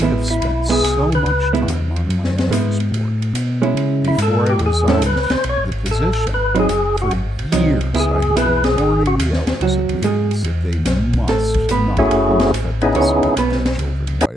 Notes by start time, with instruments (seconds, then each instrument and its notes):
0.00 tonewheel organ A1, hollow-body jazz guitar G#3 B3 E4, hi-hat pedal, ride
0.28 tonewheel organ E4, ride
0.41 tonewheel organ B1, ride
0.69 hollow-body jazz guitar G#3 B3 E4, tonewheel organ G#4, ride
0.83 tonewheel organ C2, hi-hat pedal, ride
1.12 tonewheel organ B4, ride
1.25 tonewheel organ C#2, ride
1.53 hollow-body jazz guitar G#3 B3 E4, ride
1.67 tonewheel organ E2, hi-hat pedal, ride
1.96 ride
2.09 tonewheel organ F#2, ride
2.24 snare
2.38 snare, ride
2.50 tonewheel organ G#2, hollow-body jazz guitar G#3 B3 E4, hi-hat pedal, ride
2.80 ride
2.92 tonewheel organ A2, ride
3.22 ride
3.34 tonewheel organ B2, hi-hat pedal, ride
3.62 hollow-body jazz guitar G#3 C#4 E4, ride
3.75 tonewheel organ C#3, ride
4.04 tonewheel organ E4, ride
4.18 tonewheel organ G#2, hi-hat pedal, ride
4.22 tonewheel organ A4
4.46 tonewheel organ G4, ride
4.59 tonewheel organ E2, ride
4.66 tonewheel organ G#4
4.88 hollow-body jazz guitar G#3 C#4 E4, tonewheel organ A4, snare, ride
5.01 tonewheel organ C#2, hi-hat pedal, ride
5.06 tonewheel organ B4
5.16 snare
5.29 tonewheel organ C#2 C5, snare, ride
5.44 tonewheel organ B1, ride
5.49 tonewheel organ C#5
5.57 tonewheel organ A1
5.72 tonewheel organ G#1, ride
5.86 tonewheel organ A1, hi-hat pedal, ride
5.91 tonewheel organ A4
6.13 ride
6.27 tonewheel organ G#1, ride
6.34 tonewheel organ B4
6.55 hollow-body jazz guitar F#3 C4 D#4, ride
6.59 tonewheel organ G#4
6.69 tonewheel organ F#1, hi-hat pedal, ride
6.97 ride
7.02 tonewheel organ F#4
7.11 tonewheel organ G#1, ride
7.39 tonewheel organ G#1, ride
7.52 tonewheel organ C2, hollow-body jazz guitar F#3 C4 D#4, hi-hat pedal, ride
7.81 ride
7.94 tonewheel organ C#2, hollow-body jazz guitar B3 E4 G#4, ride
7.99 tonewheel organ G#4
8.22 ride
8.35 tonewheel organ B1 B4, hollow-body jazz guitar B3 E4 G#4, hi-hat pedal, ride
8.64 tonewheel organ G#4, snare, ride
8.78 tonewheel organ G#1, ride
9.06 tonewheel organ F#4, ride
9.19 tonewheel organ D#2, hi-hat pedal, ride
9.33 snare
9.46 tonewheel organ D#2, snare, ride
9.60 tonewheel organ C#2, hollow-body jazz guitar F#3 F#4, ride
9.88 tonewheel organ C#2, ride
10.01 tonewheel organ G#2, hollow-body jazz guitar G#3 G#4, hi-hat pedal, ride
10.31 ride
10.43 tonewheel organ E2, ride
10.73 ride
10.85 tonewheel organ B1, snare, hi-hat pedal, ride
11.13 kick, ride
11.27 tonewheel organ A1, hollow-body jazz guitar A3 A4, snare, ride
11.54 kick, ride
11.69 tonewheel organ G#1, hollow-body jazz guitar B3 B4, hi-hat pedal, ride
11.97 tonewheel organ A3 C#4 E4 F#4 G#4, kick, ride
12.11 tonewheel organ F#1, ride
12.40 snare, ride
12.53 tonewheel organ A1, hi-hat pedal, ride
12.81 tonewheel organ B3 C#4 D#4 E4 G#4, ride
12.95 tonewheel organ C#2, hollow-body jazz guitar C#4 C#5, ride
13.23 tonewheel organ C#2, ride
13.37 tonewheel organ B1, hollow-body jazz guitar B3 B4, hi-hat pedal, ride
13.52 snare
13.65 snare, ride
13.78 tonewheel organ C#2, ride
14.07 ride
14.19 tonewheel organ D#2 B3 C#4 D#4 E4 G#4, hi-hat pedal, ride